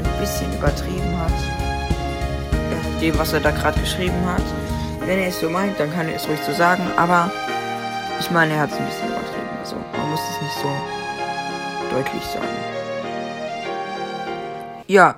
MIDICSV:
0, 0, Header, 1, 7, 480
1, 0, Start_track
1, 0, Key_signature, -4, "major"
1, 0, Tempo, 618557
1, 37, Time_signature, 4, 2, 24, 8
1, 11505, End_track
2, 0, Start_track
2, 0, Title_t, "Violin section"
2, 0, Program_c, 0, 48
2, 35, Note_on_c, 0, 75, 96
2, 485, Note_off_c, 0, 75, 0
2, 755, Note_on_c, 0, 77, 84
2, 979, Note_off_c, 0, 77, 0
2, 997, Note_on_c, 0, 80, 110
2, 1220, Note_off_c, 0, 80, 0
2, 1242, Note_on_c, 0, 80, 103
2, 1463, Note_off_c, 0, 80, 0
2, 1477, Note_on_c, 0, 77, 103
2, 1714, Note_on_c, 0, 75, 94
2, 1717, Note_off_c, 0, 77, 0
2, 3637, Note_off_c, 0, 75, 0
2, 3879, Note_on_c, 0, 75, 80
2, 4568, Note_off_c, 0, 75, 0
2, 4604, Note_on_c, 0, 77, 90
2, 5562, Note_off_c, 0, 77, 0
2, 5566, Note_on_c, 0, 79, 108
2, 6038, Note_off_c, 0, 79, 0
2, 6047, Note_on_c, 0, 79, 108
2, 6492, Note_off_c, 0, 79, 0
2, 6538, Note_on_c, 0, 75, 86
2, 6768, Note_off_c, 0, 75, 0
2, 6776, Note_on_c, 0, 77, 93
2, 7247, Note_off_c, 0, 77, 0
2, 7720, Note_on_c, 0, 82, 102
2, 8408, Note_off_c, 0, 82, 0
2, 8441, Note_on_c, 0, 80, 104
2, 9393, Note_on_c, 0, 77, 88
2, 9399, Note_off_c, 0, 80, 0
2, 9621, Note_off_c, 0, 77, 0
2, 9631, Note_on_c, 0, 77, 88
2, 9857, Note_off_c, 0, 77, 0
2, 9873, Note_on_c, 0, 73, 84
2, 10098, Note_off_c, 0, 73, 0
2, 10106, Note_on_c, 0, 75, 81
2, 10463, Note_on_c, 0, 77, 90
2, 10471, Note_off_c, 0, 75, 0
2, 10586, Note_on_c, 0, 79, 89
2, 10590, Note_off_c, 0, 77, 0
2, 11310, Note_off_c, 0, 79, 0
2, 11505, End_track
3, 0, Start_track
3, 0, Title_t, "Grand piano"
3, 0, Program_c, 1, 0
3, 0, Control_c, 1, 64, 127
3, 34, Note_on_c, 1, 65, 96
3, 35, Note_on_c, 1, 44, 57
3, 35, Note_on_c, 1, 68, 85
3, 35, Note_on_c, 1, 73, 82
3, 38, Note_on_c, 1, 77, 106
3, 46, Control_c, 1, 64, 0
3, 170, Control_c, 1, 64, 127
3, 465, Note_off_c, 1, 65, 0
3, 466, Note_off_c, 1, 68, 0
3, 466, Note_off_c, 1, 73, 0
3, 467, Note_off_c, 1, 77, 0
3, 510, Note_on_c, 1, 65, 66
3, 511, Note_on_c, 1, 68, 62
3, 513, Note_on_c, 1, 77, 77
3, 514, Note_on_c, 1, 73, 67
3, 725, Note_off_c, 1, 44, 0
3, 943, Note_off_c, 1, 65, 0
3, 944, Note_off_c, 1, 68, 0
3, 945, Note_off_c, 1, 73, 0
3, 945, Note_off_c, 1, 77, 0
3, 990, Note_on_c, 1, 68, 68
3, 991, Note_on_c, 1, 65, 72
3, 993, Note_on_c, 1, 73, 63
3, 996, Note_on_c, 1, 80, 81
3, 1209, Note_off_c, 1, 65, 0
3, 1209, Note_off_c, 1, 68, 0
3, 1210, Note_off_c, 1, 73, 0
3, 1212, Note_off_c, 1, 80, 0
3, 1233, Note_on_c, 1, 65, 66
3, 1236, Note_on_c, 1, 68, 59
3, 1236, Note_on_c, 1, 73, 61
3, 1240, Note_on_c, 1, 77, 77
3, 1450, Note_off_c, 1, 65, 0
3, 1452, Note_off_c, 1, 68, 0
3, 1452, Note_off_c, 1, 73, 0
3, 1454, Note_off_c, 1, 77, 0
3, 1473, Note_on_c, 1, 65, 71
3, 1474, Note_on_c, 1, 68, 66
3, 1479, Note_on_c, 1, 73, 74
3, 1482, Note_on_c, 1, 77, 81
3, 1905, Note_off_c, 1, 65, 0
3, 1906, Note_off_c, 1, 68, 0
3, 1908, Note_off_c, 1, 73, 0
3, 1910, Note_off_c, 1, 77, 0
3, 1959, Note_on_c, 1, 68, 80
3, 1962, Note_on_c, 1, 46, 61
3, 1962, Note_on_c, 1, 63, 85
3, 1963, Note_on_c, 1, 70, 87
3, 1966, Note_on_c, 1, 75, 96
3, 1967, Control_c, 1, 64, 0
3, 2105, Control_c, 1, 64, 127
3, 2388, Note_off_c, 1, 68, 0
3, 2389, Note_off_c, 1, 63, 0
3, 2390, Note_off_c, 1, 70, 0
3, 2391, Note_off_c, 1, 75, 0
3, 2442, Note_on_c, 1, 63, 83
3, 2443, Note_on_c, 1, 68, 80
3, 2444, Note_on_c, 1, 70, 70
3, 2444, Note_on_c, 1, 75, 92
3, 2649, Note_off_c, 1, 46, 0
3, 2682, Note_on_c, 1, 77, 75
3, 2870, Note_off_c, 1, 63, 0
3, 2870, Note_off_c, 1, 68, 0
3, 2871, Note_off_c, 1, 70, 0
3, 2871, Note_off_c, 1, 75, 0
3, 2904, Note_off_c, 1, 77, 0
3, 2920, Note_on_c, 1, 63, 85
3, 2922, Note_on_c, 1, 75, 92
3, 2924, Note_on_c, 1, 68, 76
3, 2927, Note_on_c, 1, 70, 72
3, 3134, Note_off_c, 1, 63, 0
3, 3136, Note_off_c, 1, 68, 0
3, 3137, Note_off_c, 1, 70, 0
3, 3137, Note_off_c, 1, 75, 0
3, 3160, Note_on_c, 1, 63, 77
3, 3160, Note_on_c, 1, 79, 64
3, 3164, Note_on_c, 1, 68, 69
3, 3165, Note_on_c, 1, 70, 65
3, 3165, Note_on_c, 1, 77, 83
3, 3374, Note_off_c, 1, 63, 0
3, 3376, Note_off_c, 1, 68, 0
3, 3376, Note_off_c, 1, 70, 0
3, 3377, Note_off_c, 1, 77, 0
3, 3382, Note_off_c, 1, 79, 0
3, 3406, Note_on_c, 1, 70, 77
3, 3408, Note_on_c, 1, 63, 81
3, 3408, Note_on_c, 1, 80, 71
3, 3409, Note_on_c, 1, 68, 71
3, 3412, Note_on_c, 1, 75, 92
3, 3627, Note_off_c, 1, 80, 0
3, 3645, Note_on_c, 1, 82, 70
3, 3832, Note_off_c, 1, 70, 0
3, 3833, Note_off_c, 1, 63, 0
3, 3833, Note_off_c, 1, 68, 0
3, 3835, Note_off_c, 1, 75, 0
3, 3865, Note_off_c, 1, 82, 0
3, 3888, Control_c, 1, 64, 0
3, 3889, Note_on_c, 1, 63, 91
3, 3889, Note_on_c, 1, 68, 85
3, 3890, Note_on_c, 1, 72, 78
3, 3891, Note_on_c, 1, 51, 60
3, 3892, Note_on_c, 1, 44, 61
3, 3894, Note_on_c, 1, 75, 96
3, 4002, Control_c, 1, 64, 127
3, 4313, Note_off_c, 1, 63, 0
3, 4314, Note_off_c, 1, 68, 0
3, 4314, Note_off_c, 1, 72, 0
3, 4316, Note_off_c, 1, 75, 0
3, 4361, Note_on_c, 1, 68, 62
3, 4362, Note_on_c, 1, 63, 73
3, 4364, Note_on_c, 1, 72, 62
3, 4364, Note_on_c, 1, 75, 77
3, 4574, Note_off_c, 1, 44, 0
3, 4574, Note_off_c, 1, 51, 0
3, 4789, Note_off_c, 1, 68, 0
3, 4790, Note_off_c, 1, 63, 0
3, 4791, Note_off_c, 1, 72, 0
3, 4791, Note_off_c, 1, 75, 0
3, 4836, Note_on_c, 1, 63, 73
3, 4838, Note_on_c, 1, 68, 64
3, 4839, Note_on_c, 1, 75, 81
3, 4840, Note_on_c, 1, 72, 66
3, 5052, Note_off_c, 1, 63, 0
3, 5053, Note_off_c, 1, 68, 0
3, 5054, Note_off_c, 1, 72, 0
3, 5054, Note_off_c, 1, 75, 0
3, 5074, Note_on_c, 1, 63, 64
3, 5076, Note_on_c, 1, 68, 57
3, 5081, Note_on_c, 1, 72, 58
3, 5081, Note_on_c, 1, 75, 77
3, 5291, Note_off_c, 1, 63, 0
3, 5292, Note_off_c, 1, 68, 0
3, 5295, Note_off_c, 1, 72, 0
3, 5295, Note_off_c, 1, 75, 0
3, 5317, Note_on_c, 1, 63, 87
3, 5321, Note_on_c, 1, 68, 83
3, 5322, Note_on_c, 1, 72, 81
3, 5323, Note_on_c, 1, 75, 100
3, 5748, Note_off_c, 1, 63, 0
3, 5750, Note_off_c, 1, 68, 0
3, 5750, Note_off_c, 1, 72, 0
3, 5751, Note_off_c, 1, 75, 0
3, 5800, Note_on_c, 1, 67, 83
3, 5802, Note_on_c, 1, 65, 97
3, 5803, Note_on_c, 1, 46, 62
3, 5807, Note_on_c, 1, 70, 81
3, 5807, Note_on_c, 1, 75, 97
3, 5808, Control_c, 1, 64, 0
3, 5941, Control_c, 1, 64, 127
3, 6229, Note_off_c, 1, 67, 0
3, 6230, Note_off_c, 1, 65, 0
3, 6232, Note_off_c, 1, 70, 0
3, 6232, Note_off_c, 1, 75, 0
3, 6277, Note_on_c, 1, 67, 66
3, 6280, Note_on_c, 1, 65, 66
3, 6281, Note_on_c, 1, 70, 67
3, 6281, Note_on_c, 1, 75, 79
3, 6490, Note_off_c, 1, 46, 0
3, 6708, Note_off_c, 1, 67, 0
3, 6709, Note_off_c, 1, 65, 0
3, 6710, Note_off_c, 1, 70, 0
3, 6710, Note_off_c, 1, 75, 0
3, 6761, Note_on_c, 1, 65, 70
3, 6761, Note_on_c, 1, 67, 60
3, 6764, Note_on_c, 1, 70, 68
3, 6764, Note_on_c, 1, 75, 75
3, 6975, Note_off_c, 1, 65, 0
3, 6975, Note_off_c, 1, 67, 0
3, 6976, Note_off_c, 1, 70, 0
3, 6976, Note_off_c, 1, 75, 0
3, 7000, Note_on_c, 1, 65, 70
3, 7003, Note_on_c, 1, 67, 65
3, 7005, Note_on_c, 1, 70, 62
3, 7007, Note_on_c, 1, 72, 73
3, 7214, Note_off_c, 1, 65, 0
3, 7216, Note_off_c, 1, 67, 0
3, 7217, Note_off_c, 1, 70, 0
3, 7218, Note_off_c, 1, 72, 0
3, 7237, Note_on_c, 1, 65, 76
3, 7239, Note_on_c, 1, 70, 69
3, 7240, Note_on_c, 1, 67, 69
3, 7243, Note_on_c, 1, 75, 77
3, 7668, Note_off_c, 1, 65, 0
3, 7668, Note_off_c, 1, 70, 0
3, 7669, Note_off_c, 1, 67, 0
3, 7670, Note_off_c, 1, 75, 0
3, 7708, Note_on_c, 1, 68, 85
3, 7709, Note_on_c, 1, 65, 94
3, 7712, Note_on_c, 1, 73, 82
3, 7713, Note_on_c, 1, 44, 63
3, 7715, Note_on_c, 1, 77, 100
3, 7729, Control_c, 1, 64, 0
3, 7860, Control_c, 1, 64, 127
3, 8143, Note_off_c, 1, 65, 0
3, 8143, Note_off_c, 1, 68, 0
3, 8145, Note_off_c, 1, 73, 0
3, 8146, Note_off_c, 1, 77, 0
3, 8195, Note_on_c, 1, 65, 74
3, 8195, Note_on_c, 1, 68, 66
3, 8197, Note_on_c, 1, 73, 67
3, 8198, Note_on_c, 1, 79, 85
3, 8404, Note_off_c, 1, 44, 0
3, 8626, Note_off_c, 1, 65, 0
3, 8626, Note_off_c, 1, 68, 0
3, 8627, Note_off_c, 1, 73, 0
3, 8627, Note_off_c, 1, 79, 0
3, 8674, Note_on_c, 1, 65, 69
3, 8678, Note_on_c, 1, 68, 64
3, 8678, Note_on_c, 1, 73, 70
3, 8682, Note_on_c, 1, 77, 80
3, 8891, Note_off_c, 1, 65, 0
3, 8892, Note_off_c, 1, 73, 0
3, 8893, Note_off_c, 1, 68, 0
3, 8895, Note_off_c, 1, 77, 0
3, 8916, Note_on_c, 1, 65, 65
3, 8919, Note_on_c, 1, 68, 60
3, 8919, Note_on_c, 1, 73, 58
3, 8925, Note_on_c, 1, 77, 73
3, 9132, Note_off_c, 1, 65, 0
3, 9133, Note_off_c, 1, 68, 0
3, 9133, Note_off_c, 1, 73, 0
3, 9136, Note_off_c, 1, 77, 0
3, 9162, Note_on_c, 1, 65, 89
3, 9162, Note_on_c, 1, 68, 80
3, 9162, Note_on_c, 1, 73, 75
3, 9164, Note_on_c, 1, 80, 90
3, 9589, Note_off_c, 1, 65, 0
3, 9589, Note_off_c, 1, 68, 0
3, 9589, Note_off_c, 1, 73, 0
3, 9590, Note_off_c, 1, 80, 0
3, 9636, Note_on_c, 1, 65, 96
3, 9636, Note_on_c, 1, 67, 80
3, 9637, Note_on_c, 1, 70, 78
3, 9638, Note_on_c, 1, 46, 58
3, 9642, Note_on_c, 1, 75, 101
3, 9646, Control_c, 1, 64, 0
3, 9785, Control_c, 1, 64, 127
3, 10066, Note_off_c, 1, 65, 0
3, 10066, Note_off_c, 1, 67, 0
3, 10067, Note_off_c, 1, 70, 0
3, 10069, Note_off_c, 1, 75, 0
3, 10115, Note_on_c, 1, 67, 69
3, 10119, Note_on_c, 1, 65, 69
3, 10122, Note_on_c, 1, 70, 70
3, 10122, Note_on_c, 1, 77, 81
3, 10326, Note_off_c, 1, 46, 0
3, 10545, Note_off_c, 1, 67, 0
3, 10547, Note_off_c, 1, 65, 0
3, 10548, Note_off_c, 1, 70, 0
3, 10548, Note_off_c, 1, 77, 0
3, 10589, Note_on_c, 1, 65, 73
3, 10590, Note_on_c, 1, 70, 62
3, 10593, Note_on_c, 1, 67, 65
3, 10595, Note_on_c, 1, 73, 82
3, 10807, Note_off_c, 1, 65, 0
3, 10808, Note_off_c, 1, 70, 0
3, 10809, Note_off_c, 1, 67, 0
3, 10810, Note_off_c, 1, 73, 0
3, 10827, Note_on_c, 1, 65, 63
3, 10827, Note_on_c, 1, 67, 56
3, 10831, Note_on_c, 1, 70, 59
3, 10832, Note_on_c, 1, 72, 70
3, 11046, Note_off_c, 1, 65, 0
3, 11046, Note_off_c, 1, 67, 0
3, 11048, Note_off_c, 1, 70, 0
3, 11049, Note_off_c, 1, 72, 0
3, 11068, Note_on_c, 1, 65, 68
3, 11073, Note_on_c, 1, 67, 67
3, 11073, Note_on_c, 1, 77, 83
3, 11074, Note_on_c, 1, 70, 61
3, 11501, Note_off_c, 1, 65, 0
3, 11503, Note_off_c, 1, 67, 0
3, 11503, Note_off_c, 1, 77, 0
3, 11504, Note_off_c, 1, 70, 0
3, 11505, End_track
4, 0, Start_track
4, 0, Title_t, "Clean electric guitar"
4, 0, Program_c, 2, 27
4, 39, Note_on_c, 2, 49, 84
4, 44, Note_on_c, 2, 53, 93
4, 47, Note_on_c, 2, 61, 91
4, 50, Note_on_c, 2, 65, 109
4, 53, Note_on_c, 2, 68, 98
4, 261, Note_off_c, 2, 68, 0
4, 270, Note_on_c, 2, 68, 57
4, 276, Note_off_c, 2, 65, 0
4, 278, Note_off_c, 2, 49, 0
4, 281, Note_off_c, 2, 53, 0
4, 282, Note_off_c, 2, 61, 0
4, 285, Note_on_c, 2, 65, 58
4, 295, Note_on_c, 2, 61, 45
4, 508, Note_on_c, 2, 53, 76
4, 509, Note_off_c, 2, 61, 0
4, 514, Note_off_c, 2, 68, 0
4, 515, Note_off_c, 2, 65, 0
4, 518, Note_on_c, 2, 61, 79
4, 524, Note_on_c, 2, 65, 72
4, 531, Note_on_c, 2, 68, 79
4, 737, Note_off_c, 2, 68, 0
4, 746, Note_on_c, 2, 68, 62
4, 750, Note_off_c, 2, 65, 0
4, 753, Note_off_c, 2, 53, 0
4, 758, Note_off_c, 2, 61, 0
4, 759, Note_on_c, 2, 65, 54
4, 769, Note_on_c, 2, 61, 54
4, 989, Note_off_c, 2, 61, 0
4, 989, Note_on_c, 2, 49, 95
4, 992, Note_off_c, 2, 68, 0
4, 992, Note_on_c, 2, 53, 91
4, 994, Note_off_c, 2, 65, 0
4, 998, Note_on_c, 2, 61, 95
4, 1003, Note_on_c, 2, 65, 106
4, 1005, Note_on_c, 2, 68, 109
4, 1216, Note_off_c, 2, 68, 0
4, 1225, Note_off_c, 2, 65, 0
4, 1225, Note_on_c, 2, 68, 59
4, 1233, Note_off_c, 2, 49, 0
4, 1235, Note_off_c, 2, 53, 0
4, 1235, Note_on_c, 2, 65, 62
4, 1238, Note_off_c, 2, 61, 0
4, 1246, Note_on_c, 2, 61, 55
4, 1467, Note_off_c, 2, 61, 0
4, 1467, Note_on_c, 2, 53, 60
4, 1471, Note_off_c, 2, 68, 0
4, 1476, Note_off_c, 2, 65, 0
4, 1476, Note_on_c, 2, 61, 72
4, 1484, Note_on_c, 2, 65, 70
4, 1489, Note_on_c, 2, 68, 71
4, 1702, Note_off_c, 2, 68, 0
4, 1711, Note_on_c, 2, 68, 63
4, 1712, Note_off_c, 2, 53, 0
4, 1714, Note_off_c, 2, 65, 0
4, 1717, Note_off_c, 2, 61, 0
4, 1723, Note_on_c, 2, 65, 60
4, 1734, Note_on_c, 2, 61, 55
4, 1947, Note_on_c, 2, 51, 85
4, 1951, Note_off_c, 2, 61, 0
4, 1952, Note_off_c, 2, 68, 0
4, 1952, Note_on_c, 2, 56, 102
4, 1955, Note_on_c, 2, 58, 88
4, 1957, Note_off_c, 2, 65, 0
4, 1960, Note_on_c, 2, 63, 95
4, 1962, Note_on_c, 2, 68, 110
4, 2182, Note_off_c, 2, 68, 0
4, 2191, Note_on_c, 2, 68, 58
4, 2192, Note_off_c, 2, 51, 0
4, 2194, Note_off_c, 2, 63, 0
4, 2195, Note_off_c, 2, 56, 0
4, 2196, Note_off_c, 2, 58, 0
4, 2203, Note_on_c, 2, 63, 55
4, 2214, Note_on_c, 2, 58, 49
4, 2427, Note_on_c, 2, 56, 67
4, 2431, Note_off_c, 2, 58, 0
4, 2434, Note_off_c, 2, 68, 0
4, 2437, Note_off_c, 2, 63, 0
4, 2440, Note_on_c, 2, 58, 65
4, 2447, Note_on_c, 2, 63, 70
4, 2452, Note_on_c, 2, 68, 76
4, 2667, Note_off_c, 2, 68, 0
4, 2673, Note_off_c, 2, 56, 0
4, 2676, Note_on_c, 2, 68, 69
4, 2679, Note_off_c, 2, 58, 0
4, 2679, Note_off_c, 2, 63, 0
4, 2688, Note_on_c, 2, 63, 55
4, 2700, Note_on_c, 2, 58, 53
4, 2916, Note_off_c, 2, 58, 0
4, 2917, Note_off_c, 2, 68, 0
4, 2919, Note_on_c, 2, 51, 91
4, 2920, Note_off_c, 2, 63, 0
4, 2923, Note_on_c, 2, 56, 85
4, 2925, Note_on_c, 2, 58, 92
4, 2929, Note_on_c, 2, 63, 99
4, 2931, Note_on_c, 2, 68, 96
4, 3148, Note_off_c, 2, 68, 0
4, 3157, Note_on_c, 2, 68, 67
4, 3158, Note_off_c, 2, 63, 0
4, 3159, Note_off_c, 2, 51, 0
4, 3160, Note_off_c, 2, 56, 0
4, 3162, Note_off_c, 2, 58, 0
4, 3168, Note_on_c, 2, 63, 54
4, 3181, Note_on_c, 2, 58, 52
4, 3394, Note_off_c, 2, 58, 0
4, 3395, Note_on_c, 2, 56, 58
4, 3398, Note_off_c, 2, 68, 0
4, 3403, Note_off_c, 2, 63, 0
4, 3403, Note_on_c, 2, 58, 60
4, 3412, Note_on_c, 2, 63, 63
4, 3418, Note_on_c, 2, 68, 68
4, 3624, Note_off_c, 2, 68, 0
4, 3633, Note_on_c, 2, 68, 55
4, 3636, Note_off_c, 2, 63, 0
4, 3637, Note_off_c, 2, 56, 0
4, 3641, Note_off_c, 2, 58, 0
4, 3645, Note_on_c, 2, 63, 53
4, 3657, Note_on_c, 2, 58, 48
4, 3876, Note_off_c, 2, 68, 0
4, 3882, Note_off_c, 2, 63, 0
4, 3888, Note_off_c, 2, 58, 0
4, 11505, End_track
5, 0, Start_track
5, 0, Title_t, "String section"
5, 0, Program_c, 3, 48
5, 0, Note_on_c, 3, 65, 64
5, 33, Note_on_c, 3, 68, 84
5, 34, Note_on_c, 3, 53, 70
5, 35, Note_on_c, 3, 49, 77
5, 35, Note_on_c, 3, 56, 73
5, 1924, Note_off_c, 3, 65, 0
5, 1937, Note_off_c, 3, 49, 0
5, 1937, Note_off_c, 3, 53, 0
5, 1937, Note_off_c, 3, 56, 0
5, 1961, Note_on_c, 3, 51, 66
5, 1962, Note_on_c, 3, 46, 75
5, 1962, Note_on_c, 3, 56, 71
5, 1963, Note_on_c, 3, 63, 70
5, 3845, Note_off_c, 3, 68, 0
5, 3861, Note_off_c, 3, 51, 0
5, 3861, Note_off_c, 3, 56, 0
5, 3862, Note_off_c, 3, 46, 0
5, 3862, Note_off_c, 3, 63, 0
5, 3877, Note_on_c, 3, 48, 74
5, 3877, Note_on_c, 3, 68, 86
5, 3878, Note_on_c, 3, 51, 73
5, 3879, Note_on_c, 3, 56, 71
5, 3885, Note_on_c, 3, 63, 69
5, 5779, Note_off_c, 3, 48, 0
5, 5779, Note_off_c, 3, 68, 0
5, 5780, Note_off_c, 3, 56, 0
5, 5783, Note_off_c, 3, 63, 0
5, 5800, Note_on_c, 3, 55, 74
5, 5800, Note_on_c, 3, 58, 76
5, 5802, Note_on_c, 3, 67, 88
5, 5803, Note_on_c, 3, 65, 73
5, 7687, Note_off_c, 3, 51, 0
5, 7700, Note_off_c, 3, 55, 0
5, 7700, Note_off_c, 3, 58, 0
5, 7701, Note_off_c, 3, 67, 0
5, 7720, Note_on_c, 3, 49, 72
5, 7721, Note_on_c, 3, 53, 72
5, 7721, Note_on_c, 3, 56, 74
5, 7723, Note_on_c, 3, 68, 84
5, 9619, Note_off_c, 3, 49, 0
5, 9619, Note_off_c, 3, 53, 0
5, 9619, Note_off_c, 3, 56, 0
5, 9621, Note_off_c, 3, 68, 0
5, 9637, Note_on_c, 3, 67, 84
5, 9638, Note_on_c, 3, 51, 72
5, 9639, Note_on_c, 3, 55, 70
5, 9640, Note_on_c, 3, 58, 67
5, 11505, Note_off_c, 3, 51, 0
5, 11505, Note_off_c, 3, 55, 0
5, 11505, Note_off_c, 3, 58, 0
5, 11505, Note_off_c, 3, 65, 0
5, 11505, Note_off_c, 3, 67, 0
5, 11505, End_track
6, 0, Start_track
6, 0, Title_t, "Fingered electric bass"
6, 0, Program_c, 4, 33
6, 34, Note_on_c, 4, 37, 104
6, 232, Note_off_c, 4, 37, 0
6, 275, Note_on_c, 4, 37, 101
6, 473, Note_off_c, 4, 37, 0
6, 518, Note_on_c, 4, 37, 102
6, 714, Note_off_c, 4, 37, 0
6, 748, Note_on_c, 4, 37, 104
6, 949, Note_off_c, 4, 37, 0
6, 998, Note_on_c, 4, 37, 97
6, 1194, Note_off_c, 4, 37, 0
6, 1228, Note_on_c, 4, 37, 92
6, 1429, Note_off_c, 4, 37, 0
6, 1478, Note_on_c, 4, 37, 93
6, 1674, Note_off_c, 4, 37, 0
6, 1713, Note_on_c, 4, 37, 92
6, 1912, Note_off_c, 4, 37, 0
6, 1960, Note_on_c, 4, 39, 96
6, 2156, Note_off_c, 4, 39, 0
6, 2196, Note_on_c, 4, 39, 97
6, 2394, Note_off_c, 4, 39, 0
6, 2437, Note_on_c, 4, 39, 109
6, 2634, Note_off_c, 4, 39, 0
6, 2678, Note_on_c, 4, 39, 90
6, 2875, Note_off_c, 4, 39, 0
6, 2919, Note_on_c, 4, 39, 92
6, 3115, Note_off_c, 4, 39, 0
6, 3156, Note_on_c, 4, 39, 90
6, 3354, Note_off_c, 4, 39, 0
6, 3398, Note_on_c, 4, 39, 90
6, 3595, Note_off_c, 4, 39, 0
6, 3639, Note_on_c, 4, 39, 92
6, 3835, Note_off_c, 4, 39, 0
6, 11505, End_track
7, 0, Start_track
7, 0, Title_t, "Drums"
7, 37, Note_on_c, 9, 36, 104
7, 37, Note_on_c, 9, 42, 93
7, 114, Note_off_c, 9, 36, 0
7, 114, Note_off_c, 9, 42, 0
7, 278, Note_on_c, 9, 42, 80
7, 355, Note_off_c, 9, 42, 0
7, 404, Note_on_c, 9, 42, 58
7, 482, Note_off_c, 9, 42, 0
7, 517, Note_on_c, 9, 36, 107
7, 519, Note_on_c, 9, 42, 94
7, 522, Note_on_c, 9, 38, 114
7, 595, Note_off_c, 9, 36, 0
7, 597, Note_off_c, 9, 42, 0
7, 600, Note_off_c, 9, 38, 0
7, 760, Note_on_c, 9, 42, 67
7, 761, Note_on_c, 9, 43, 67
7, 838, Note_off_c, 9, 42, 0
7, 839, Note_off_c, 9, 43, 0
7, 996, Note_on_c, 9, 36, 105
7, 997, Note_on_c, 9, 42, 80
7, 1074, Note_off_c, 9, 36, 0
7, 1074, Note_off_c, 9, 42, 0
7, 1236, Note_on_c, 9, 42, 66
7, 1238, Note_on_c, 9, 43, 58
7, 1314, Note_off_c, 9, 42, 0
7, 1315, Note_off_c, 9, 43, 0
7, 1477, Note_on_c, 9, 36, 107
7, 1479, Note_on_c, 9, 38, 117
7, 1479, Note_on_c, 9, 42, 94
7, 1555, Note_off_c, 9, 36, 0
7, 1557, Note_off_c, 9, 38, 0
7, 1557, Note_off_c, 9, 42, 0
7, 1718, Note_on_c, 9, 42, 74
7, 1719, Note_on_c, 9, 43, 66
7, 1796, Note_off_c, 9, 42, 0
7, 1796, Note_off_c, 9, 43, 0
7, 1959, Note_on_c, 9, 36, 104
7, 1960, Note_on_c, 9, 42, 87
7, 2036, Note_off_c, 9, 36, 0
7, 2037, Note_off_c, 9, 42, 0
7, 2197, Note_on_c, 9, 42, 81
7, 2275, Note_off_c, 9, 42, 0
7, 2321, Note_on_c, 9, 42, 57
7, 2398, Note_off_c, 9, 42, 0
7, 2436, Note_on_c, 9, 42, 90
7, 2438, Note_on_c, 9, 36, 114
7, 2439, Note_on_c, 9, 38, 116
7, 2513, Note_off_c, 9, 42, 0
7, 2516, Note_off_c, 9, 36, 0
7, 2516, Note_off_c, 9, 38, 0
7, 2683, Note_on_c, 9, 42, 67
7, 2684, Note_on_c, 9, 43, 64
7, 2761, Note_off_c, 9, 42, 0
7, 2761, Note_off_c, 9, 43, 0
7, 2920, Note_on_c, 9, 36, 105
7, 2923, Note_on_c, 9, 42, 84
7, 2998, Note_off_c, 9, 36, 0
7, 3001, Note_off_c, 9, 42, 0
7, 3160, Note_on_c, 9, 42, 66
7, 3161, Note_on_c, 9, 43, 58
7, 3237, Note_off_c, 9, 42, 0
7, 3239, Note_off_c, 9, 43, 0
7, 3400, Note_on_c, 9, 38, 113
7, 3400, Note_on_c, 9, 42, 95
7, 3401, Note_on_c, 9, 36, 105
7, 3478, Note_off_c, 9, 36, 0
7, 3478, Note_off_c, 9, 38, 0
7, 3478, Note_off_c, 9, 42, 0
7, 3643, Note_on_c, 9, 42, 70
7, 3643, Note_on_c, 9, 43, 63
7, 3721, Note_off_c, 9, 42, 0
7, 3721, Note_off_c, 9, 43, 0
7, 11505, End_track
0, 0, End_of_file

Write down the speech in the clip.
ein bisschen übertrieben hat. In dem, was er da gerade geschrieben hat. Wenn er es so meint, dann kann er es ruhig so sagen. Aber ich meine, er hat es ein bisschen übertrieben. Also man muss es nicht so deutlich sagen. Ja,